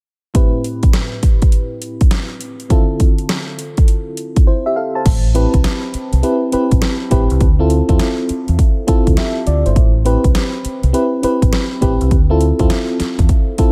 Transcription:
0.34 fm electric piano A2 C4 E4 G4 B4, kick, closed hi-hat
0.64 closed hi-hat
0.83 kick, closed hi-hat
0.93 snare, closed hi-hat
1.23 kick, closed hi-hat
1.42 kick, closed hi-hat
1.52 closed hi-hat
1.82 closed hi-hat
2.01 kick, closed hi-hat
2.11 snare, closed hi-hat
2.41 closed hi-hat
2.60 closed hi-hat
2.69 fm electric piano D3 C4 E4 F4 A4, kick, closed hi-hat
3.00 kick, closed hi-hat
3.18 closed hi-hat
3.29 snare, closed hi-hat
3.59 closed hi-hat
3.77 kick, closed hi-hat
3.88 closed hi-hat
4.17 closed hi-hat
4.36 kick, closed hi-hat
4.47 fm electric piano E4 C5
4.66 fm electric piano G4 E5
4.76 fm electric piano A4 F5
4.95 fm electric piano C5 A5
5.06 fingered electric bass A1, kick, closed hi-hat, crash
5.34 fm electric piano C4 E4 G4 B4, closed hi-hat
5.54 fingered electric bass C2, kick, closed hi-hat
5.64 snare, closed hi-hat
5.94 muted fingered electric bass stroke, closed hi-hat
6.13 fingered electric bass C2, closed hi-hat
6.23 fm electric piano C4 E4 G4 B4, closed hi-hat
6.52 fm electric piano C4 E4 G4 B4, muted fingered electric bass stroke, closed hi-hat
6.71 fingered electric bass A1, kick, closed hi-hat
6.82 snare, closed hi-hat
7.11 fingered electric bass A1, fm electric piano C4 E4 G4 B4, kick, closed hi-hat
7.30 fingered electric bass C2, closed hi-hat
7.41 fingered electric bass D2, kick, closed hi-hat
7.59 fm electric piano C4 E4 F4 A4
7.70 closed hi-hat
7.88 fingered electric bass E2, fm electric piano C4 E4 F4 A4, kick, closed hi-hat
7.99 snare, closed hi-hat
8.29 muted fingered electric bass stroke, closed hi-hat
8.48 fingered electric bass E2, closed hi-hat
8.59 kick, closed hi-hat
8.87 fm electric piano C4 E4 F4 A4, muted fingered electric bass stroke, kick, closed hi-hat
9.07 fingered electric bass D2, kick, closed hi-hat
9.17 fm electric piano G4 E5, snare, closed hi-hat
9.47 fingered electric bass D2, fm electric piano F4 D5, closed hi-hat
9.66 fingered electric bass G1, fm electric piano E4 C5, closed hi-hat
9.76 fingered electric bass A1, kick, closed hi-hat
10.05 fm electric piano C4 E4 G4 B4, closed hi-hat
10.24 fingered electric bass C2, kick, closed hi-hat
10.35 snare, closed hi-hat
10.65 muted fingered electric bass stroke, closed hi-hat
10.83 fingered electric bass C2, closed hi-hat
10.93 fm electric piano C4 E4 G4 B4, closed hi-hat
11.23 fm electric piano C4 E4 G4 B4, muted fingered electric bass stroke, closed hi-hat
11.42 fingered electric bass A1, kick, closed hi-hat
11.53 snare, closed hi-hat
11.81 fingered electric bass A1, fm electric piano C4 E4 G4 B4, kick, closed hi-hat
12.01 fingered electric bass C2, closed hi-hat
12.11 fingered electric bass D2, kick, closed hi-hat
12.30 fm electric piano C4 E4 F4 A4
12.41 closed hi-hat
12.59 fingered electric bass E2, fm electric piano C4 E4 F4 A4, kick, closed hi-hat
12.70 snare, closed hi-hat
13.00 muted fingered electric bass stroke, snare, closed hi-hat
13.19 fingered electric bass E2, kick, closed hi-hat
13.29 kick, closed hi-hat
13.58 fm electric piano C4 E4 F4 A4, muted fingered electric bass stroke, kick, closed hi-hat

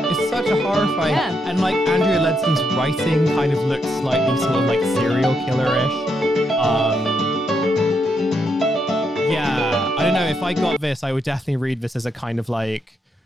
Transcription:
0.04 steel-string acoustic guitar D4 F#4 A4, clean electric guitar D5
0.18 steel-string acoustic guitar A3 D4 F#4 A4, clean electric guitar A4
0.32 steel-string acoustic guitar D4 F#4 A4, clean electric guitar B4
0.46 steel-string acoustic guitar D3 A3 D4 F#4 A4, clean electric guitar A4
0.60 steel-string acoustic guitar D4 F#4 A4, clean electric guitar B4
0.73 steel-string acoustic guitar D3 A3 D4 F#4 A4, clean electric guitar D5
0.87 steel-string acoustic guitar D4 F#4 A4
1.01 steel-string acoustic guitar D3 A3 D4 F#4 A4
1.15 steel-string acoustic guitar D4 F#4 A4, clean electric guitar F#5
1.29 steel-string acoustic guitar A3 D4 F#4 A4
1.44 steel-string acoustic guitar D4 F#4 A4
1.57 steel-string acoustic guitar D3 A3 D4 F#4 A4
1.72 steel-string acoustic guitar D4 F#4 A4, clean electric guitar A4
1.86 steel-string acoustic guitar D3 A3 D4 F#4 A4, clean electric guitar A4
1.99 steel-string acoustic guitar D4 F#4 A4, clean electric guitar E5
2.13 steel-string acoustic guitar D3 A3 D4 F#4 A4
2.27 steel-string acoustic guitar D4 F#4 A4
2.42 steel-string acoustic guitar A3 D4 F#4 A4, clean electric guitar D5
2.55 steel-string acoustic guitar D4 F#4 A4, clean electric guitar D5
2.70 steel-string acoustic guitar D3 A3 D4 F#4 A4
2.83 steel-string acoustic guitar D4 F#4 A4
2.98 steel-string acoustic guitar D3 A3 D4 F#4 A4, clean electric guitar B4
3.11 steel-string acoustic guitar D4 F#4 A4, clean electric guitar A4
3.26 steel-string acoustic guitar D3 A3 D4 F#4 A4, clean electric guitar A4
3.40 steel-string acoustic guitar D4 F#4 A4
3.54 steel-string acoustic guitar A3 D4 F#4 A4
3.69 steel-string acoustic guitar D4 F#4 A4
3.83 steel-string acoustic guitar D3 A3 D4 F#4 A4
3.97 steel-string acoustic guitar D4 F#4 A4
4.11 steel-string acoustic guitar A2 E3 G3 C#4 G4 A4, clean electric guitar E5
4.25 steel-string acoustic guitar G3 C#4 G4 A4, clean electric guitar C#5
4.39 steel-string acoustic guitar A2 E3 G3 C#4 G4 A4, clean electric guitar E5
4.52 steel-string acoustic guitar G3 C#4 G4 A4, clean electric guitar C#5
4.67 steel-string acoustic guitar G3 C#4 G4 A4, clean electric guitar A4
4.81 steel-string acoustic guitar G3 C#4 G4 A4, clean electric guitar B4
4.94 steel-string acoustic guitar A2 E3 G3 C#4 G4 A4, clean electric guitar C#5
5.08 steel-string acoustic guitar G3 C#4 G4 A4, clean electric guitar E5
5.22 steel-string acoustic guitar D3 A3 D4 F#4 A4, clean electric guitar F#5
5.38 steel-string acoustic guitar D4 F#4 A4
5.51 steel-string acoustic guitar D3 A3 D4 F#4 A4
5.65 steel-string acoustic guitar D4 F#4 A4, clean electric guitar D5
5.79 steel-string acoustic guitar A3 D4 F#4 A4
5.93 steel-string acoustic guitar D4 F#4 A4
6.04 steel-string acoustic guitar D3 A3, clean electric guitar C#5
6.08 steel-string acoustic guitar D4 F#4 A4
6.21 steel-string acoustic guitar D4 F#4 A4, clean electric guitar A4
6.35 steel-string acoustic guitar D3 A3 D4 F#4 A4, clean electric guitar A4
6.49 steel-string acoustic guitar D4 F#4 A4, clean electric guitar E5
6.63 steel-string acoustic guitar D3 A3 D4 F#4 A4
6.77 steel-string acoustic guitar D4 F#4 A4, clean electric guitar E5
6.90 steel-string acoustic guitar A3 D4 F#4 A4, clean electric guitar D5
7.05 steel-string acoustic guitar D4 F#4 A4, clean electric guitar D5
7.19 steel-string acoustic guitar D3 A3 D4 F#4 A4
7.33 steel-string acoustic guitar D4 F#4 A4
7.47 steel-string acoustic guitar A2 E3 G3 C#4 G4 A4, clean electric guitar C#5
7.61 steel-string acoustic guitar G3 C#4 G4 A4, clean electric guitar A4
7.76 steel-string acoustic guitar A2 E3 G3 C#4 G4 A4, clean electric guitar A4
7.90 steel-string acoustic guitar G3 C#4 G4 A4
8.03 steel-string acoustic guitar G3 C#4 G4 A4
8.17 steel-string acoustic guitar G3 C#4 G4 A4
8.31 steel-string acoustic guitar A2 E3 G3 C#4 G4 A4
8.46 steel-string acoustic guitar G3 C#4 G4 A4
8.60 steel-string acoustic guitar D3 A3 D4 F#4 A4, clean electric guitar E5
8.74 steel-string acoustic guitar D4 F#4 A4, clean electric guitar D5
8.87 steel-string acoustic guitar D3 A3 D4 F#4 A4, clean electric guitar E5
9.02 steel-string acoustic guitar D4 F#4 A4, clean electric guitar D5
9.15 steel-string acoustic guitar A3 D4 F#4 A4, clean electric guitar A4
9.30 steel-string acoustic guitar D4 F#4 A4, clean electric guitar B4
9.43 steel-string acoustic guitar D3 A3 D4 F#4 A4, clean electric guitar A4
9.57 steel-string acoustic guitar D4 F#4 A4, clean electric guitar B4
9.72 steel-string acoustic guitar D3 A3 D4 F#4 A4, clean electric guitar D5
9.85 steel-string acoustic guitar D4 F#4 A4
9.98 steel-string acoustic guitar D3 A3 D4 F#4 A4, clean electric guitar E5
10.13 steel-string acoustic guitar D4 F#4 A4, clean electric guitar F#5
10.27 steel-string acoustic guitar A3 D4 F#4 A4
10.42 steel-string acoustic guitar D4 F#4 A4
10.56 steel-string acoustic guitar D3 A3 D4 F#4 A4
10.70 steel-string acoustic guitar D4 F#4 A4, clean electric guitar A4

